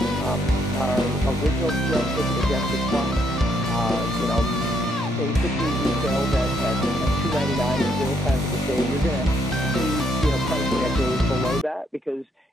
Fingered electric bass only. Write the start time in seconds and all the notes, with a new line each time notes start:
0.00 G1
0.25 G1
0.49 G1
0.99 G1
1.22 G1
1.47 C2
1.72 C2
1.96 C2
2.20 C2
2.43 C2
2.69 C2
2.93 C2
3.17 C2
3.41 A#1
3.65 A#1
3.89 A#1
4.13 A#1
4.38 B1
5.36 C2
5.60 C2
5.85 C2
6.09 C2
6.34 C2
6.57 C2
6.82 F#1
7.07 G1
7.31 G1
7.56 G1
7.81 G1
8.04 G1
8.29 G1
8.78 G1
9.02 B1
9.27 C2
9.51 C2
9.76 C2
10.00 C2
10.23 C2
10.47 C2
10.72 C2
10.96 A1
11.21 A#1
11.44 A#1